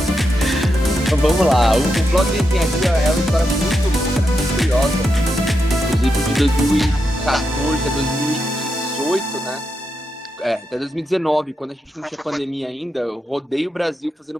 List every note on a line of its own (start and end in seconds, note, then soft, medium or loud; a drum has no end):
0.00 1.50 D3 medium
0.00 1.50 F3 medium
0.00 1.48 A3 medium
0.00 6.77 E4 medium
0.08 0.17 D2 medium
0.08 0.33 D4 medium
0.08 0.13 F4 medium
0.08 0.33 D5 medium
0.08 0.33 D5 loud
0.08 closed hi-hat medium
0.08 high conga medium
0.19 0.22 A4 medium
0.19 kick loud
0.19 clap loud
0.19 closed hi-hat medium
0.19 ride medium
0.30 0.33 A3 medium
0.30 closed hi-hat soft
0.41 0.50 D2 medium
0.41 0.67 C4 medium
0.41 0.44 D4 loud
0.41 0.67 C5 medium
0.41 0.67 C5 loud
0.41 open hi-hat loud
0.41 ride medium
0.52 0.61 D2 medium
0.52 0.57 E4 medium
0.52 closed hi-hat medium
0.63 0.70 A3 medium
0.63 kick loud
0.63 closed hi-hat medium
0.63 ride medium
0.63 high conga medium
0.74 1.08 C4 medium
0.74 0.77 D4 medium
0.74 1.08 C5 loud
0.74 closed hi-hat medium
0.85 0.94 D2 medium
0.85 0.92 E4 loud
0.85 open hi-hat loud
0.85 ride medium
0.96 1.05 D2 medium
0.96 1.01 F4 medium
0.96 closed hi-hat medium
1.07 1.10 A4 medium
1.07 kick loud
1.07 clap loud
1.07 closed hi-hat medium
1.07 ride medium
1.18 1.21 A3 medium
1.18 1.44 D4 medium
1.18 1.44 D5 loud
1.18 closed hi-hat soft
1.29 1.38 D2 loud
1.29 1.32 D4 loud
1.29 open hi-hat loud
1.29 ride medium
1.40 1.49 D2 medium
1.40 1.45 E4 medium
1.40 closed hi-hat medium
1.40 high conga medium
1.51 3.26 C3 medium
1.51 1.58 A3 medium
1.51 3.26 A3 medium
1.51 6.77 B3 medium
1.51 1.77 C4 medium
1.51 1.77 C5 loud
1.51 kick loud
1.51 closed hi-hat medium
1.51 ride medium
1.62 1.72 A1 medium
1.62 1.65 B3 medium
1.62 clap soft
1.62 closed hi-hat medium
1.73 1.83 A1 loud
1.73 1.80 C4 loud
1.73 open hi-hat loud
1.73 ride medium
1.84 1.94 A1 medium
1.84 2.10 C4 medium
1.84 1.89 E4 medium
1.84 2.10 C5 loud
1.84 closed hi-hat medium
1.84 high conga medium
1.96 1.98 A4 medium
1.96 kick loud
1.96 clap loud
1.96 closed hi-hat medium
1.96 ride medium
2.07 2.09 A3 medium
2.07 closed hi-hat medium
2.18 2.27 A1 medium
2.18 2.43 B3 medium
2.18 2.20 B3 loud
2.18 2.43 B4 loud
2.18 2.43 B4 medium
2.18 open hi-hat loud
2.18 ride medium
2.29 2.38 A1 medium
2.29 2.33 C4 medium
2.29 closed hi-hat medium
2.40 2.47 A3 medium
2.40 kick loud
2.40 closed hi-hat medium
2.40 ride medium
2.51 2.84 B3 medium
2.51 2.54 B3 medium
2.51 2.84 B4 loud
2.51 closed hi-hat medium
2.62 2.71 A1 loud
2.62 2.69 C4 loud
2.62 open hi-hat loud
2.62 ride medium
2.73 2.82 A1 medium
2.73 2.77 E4 medium
2.73 closed hi-hat medium
2.84 2.87 A4 medium
2.84 kick loud
2.84 clap loud
2.84 closed hi-hat medium
2.84 ride medium
2.95 2.98 A3 medium
2.95 3.20 C4 medium
2.95 3.20 C5 loud
2.95 3.20 C5 medium
2.95 closed hi-hat medium
3.06 3.15 A1 loud
3.06 3.09 B3 loud
3.06 open hi-hat loud
3.06 ride medium
3.17 3.26 A1 medium
3.17 3.22 C4 medium
3.17 closed hi-hat medium
3.17 high conga medium
3.28 5.03 D3 medium
3.28 5.03 G3 medium
3.28 3.35 G3 medium
3.28 3.53 D4 medium
3.28 3.53 D5 loud
3.28 kick loud
3.28 closed hi-hat medium
3.28 ride medium
3.39 3.48 G1 medium
3.39 3.42 B3 medium
3.39 closed hi-hat medium
3.50 3.59 G1 loud
3.50 3.57 D4 loud
3.50 open hi-hat loud
3.50 ride medium
3.61 3.70 G1 medium
3.61 3.86 D4 medium
3.61 3.66 E4 medium
3.61 3.86 D5 loud
3.61 closed hi-hat medium
3.61 high conga medium
3.72 3.75 G4 medium
3.72 kick loud
3.72 clap loud
3.72 closed hi-hat medium
3.72 ride medium
3.83 3.86 G3 medium
3.83 closed hi-hat medium
3.94 4.03 G1 loud
3.94 4.19 B3 medium
3.94 3.97 B3 loud
3.94 4.19 B4 loud
3.94 open hi-hat loud
3.94 ride medium
4.05 4.14 G1 medium
4.05 4.10 D4 medium
4.05 closed hi-hat medium
4.16 4.23 G3 medium
4.16 kick loud
4.16 closed hi-hat medium
4.16 ride medium
4.16 high conga medium
4.27 4.61 B3 medium
4.27 4.30 B3 medium
4.27 4.61 B4 loud
4.27 closed hi-hat medium
4.38 4.47 G1 loud
4.38 4.45 D4 loud
4.38 open hi-hat loud
4.38 ride medium
4.49 4.58 G1 medium
4.49 4.54 E4 medium
4.49 closed hi-hat medium
4.60 4.63 G4 medium
4.60 kick loud
4.60 clap loud
4.60 closed hi-hat medium
4.60 ride medium
4.71 4.74 G3 medium
4.71 4.97 D4 medium
4.71 4.97 D5 loud
4.71 closed hi-hat medium
4.82 4.91 G1 loud
4.82 4.85 B3 loud
4.82 open hi-hat loud
4.82 ride medium
4.93 5.02 G1 medium
4.93 4.98 D4 medium
4.93 closed hi-hat medium
4.93 high conga medium
5.04 6.79 C3 medium
5.04 5.11 A3 medium
5.04 6.79 A3 medium
5.04 5.30 E4 medium
5.04 5.30 E5 loud
5.04 kick loud
5.04 closed hi-hat medium
5.04 ride medium
5.15 5.25 A1 medium
5.15 5.18 B3 medium
5.15 clap soft
5.15 closed hi-hat medium
5.26 5.36 A1 loud
5.26 5.33 C4 loud
5.26 open hi-hat loud
5.26 ride medium
5.37 5.47 A1 medium
5.37 5.63 E4 medium
5.37 5.42 E4 medium
5.37 5.63 E5 loud
5.37 closed hi-hat medium
5.37 high conga medium
5.49 5.51 A4 medium
5.49 kick loud
5.49 clap loud
5.49 closed hi-hat medium
5.49 ride medium
5.60 5.62 A3 medium
5.60 closed hi-hat medium
5.71 5.80 A1 medium
5.71 5.73 B3 loud
5.71 5.96 E4 medium
5.71 5.96 E5 loud
5.71 open hi-hat loud
5.71 ride medium
5.82 5.91 A1 medium
5.82 5.86 C4 medium
5.82 closed hi-hat medium
5.93 6.00 A3 medium
5.93 kick loud
5.93 closed hi-hat medium
5.93 ride medium
6.04 6.06 B3 medium
6.04 6.37 G4 medium
6.04 6.37 G5 medium
6.04 6.37 G5 loud
6.04 closed hi-hat medium
6.15 6.24 A1 loud
6.15 6.19 B4 medium
6.15 open hi-hat loud
6.15 ride medium
6.26 6.35 A2 medium
6.26 6.30 B3 medium
6.26 closed hi-hat medium
6.37 6.40 B3 medium
6.37 kick loud
6.37 clap loud
6.37 closed hi-hat medium
6.37 ride medium
6.48 6.51 C4 loud
6.48 6.73 A4 medium
6.48 6.73 A5 loud
6.48 closed hi-hat medium
6.59 6.68 A2 loud
6.59 6.62 B3 loud
6.59 open hi-hat loud
6.59 ride medium
6.70 6.79 A1 medium
6.70 6.74 A3 medium
6.70 closed hi-hat medium
6.70 high conga medium
6.81 8.09 A1 medium
6.81 10.69 C3 medium
6.81 7.01 A3 medium
6.81 10.69 A3 medium
6.81 10.69 B3 medium
6.81 10.69 E4 loud
6.81 10.69 A5 loud
6.81 10.69 A5 medium
6.81 kick loud
6.81 clap medium
6.81 floor tom loud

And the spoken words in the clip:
Vamos lá. O, o, blog de engenharia é uma história muito louca, né? Muito curiosa. Inclusive de 2014 a 2018, né? É, até 2019, quando a gente não tinha pandemia ainda, eu rodei o Brasil fazendo